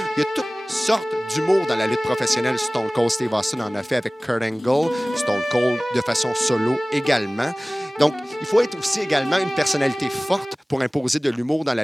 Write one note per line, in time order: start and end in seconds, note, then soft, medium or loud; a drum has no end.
0.00 0.43 A4 loud
0.00 0.68 A4 loud
0.05 0.10 A4 medium
0.10 0.18 A4 medium
0.18 0.69 A4 medium
0.39 1.64 G4 medium
0.39 0.72 G4 medium
0.39 riq soft
0.69 4.46 A4 medium
0.69 4.47 A4 medium
0.69 4.48 A4 loud
0.69 riq medium
1.35 riq medium
1.98 riq soft
2.29 riq medium
2.62 riq medium
2.93 riq soft
3.25 riq medium
3.57 riq medium
4.04 riq soft
4.20 riq soft
4.52 riq soft
4.59 riq medium
4.68 riq medium
4.75 riq medium
4.82 5.12 B4 medium
4.82 5.78 B4 medium
4.82 5.18 B4 medium
4.82 riq medium
4.91 riq medium
4.98 riq medium
5.06 riq medium
5.14 6.12 D5 medium
5.14 5.78 D5 medium
5.14 5.81 D5 loud
5.14 riq medium
5.45 riq soft
5.76 6.09 B4 medium
5.76 6.88 B4 medium
5.76 6.03 B4 medium
6.03 6.13 B4 medium
6.08 7.04 A4 medium
6.08 7.28 A4 medium
6.08 7.06 A4 loud
6.08 riq soft
6.41 riq medium
7.03 7.65 G4 medium
7.03 7.66 G4 medium
7.03 7.68 G4 medium
7.03 riq soft
7.66 7.92 G4 soft
7.66 8.62 G4 medium
7.66 7.97 G4 medium
7.66 riq soft
7.95 8.06 A4 medium
7.95 riq medium
8.04 8.15 G4 medium
8.14 8.24 F#4 medium
8.23 8.34 G4 medium
8.31 8.61 A4 medium
8.31 9.49 A4 medium
8.31 8.64 A4 medium
8.31 riq soft
8.62 8.69 G4 medium
8.62 10.52 G4 medium
8.62 10.54 G4 medium
8.69 8.77 G4 soft
8.77 8.85 G4 medium
8.86 8.93 G4 soft
8.94 9.00 G4 medium
8.94 riq soft
9.00 9.07 G4 soft
9.07 9.15 G4 soft
9.15 9.22 G4 soft
9.22 9.31 G4 soft
9.22 riq medium
9.31 9.37 G4 soft
9.37 9.45 G4 soft
9.45 9.53 G4 soft
9.54 9.59 G4 soft
9.59 9.68 G4 soft
9.69 9.75 G4 soft
9.76 9.81 G4 soft
9.82 9.89 G4 soft
9.90 9.97 G4 soft
9.90 riq soft
9.98 10.04 G4 medium
10.05 10.13 G4 soft
10.13 10.21 G4 medium
10.21 10.28 G4 medium
10.28 10.54 G4 medium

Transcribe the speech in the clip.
Il y a toutes sortes d'humour dans la lutte professionnelle. Stone Cold Steve Austin en a fait avec Kurt Angle, Stone Cold de façon solo également. Donc, il faut être aussi également une personnalité forte pour imposer de l'humour dans la